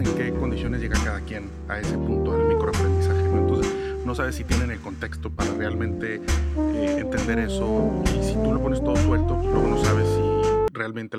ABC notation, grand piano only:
X:1
M:4/4
L:1/8
Q:"Swing" 1/4=67
K:Dphr
V:1 name="Grand piano"
[=E,G,=B,D_G]3 z [_E,=G,_B,_DF] z2 [F,A,C=D=G] | z4 [F,A,CDF] z3 | z [E,B,CDG] z3 [E,A,CDF]3 |]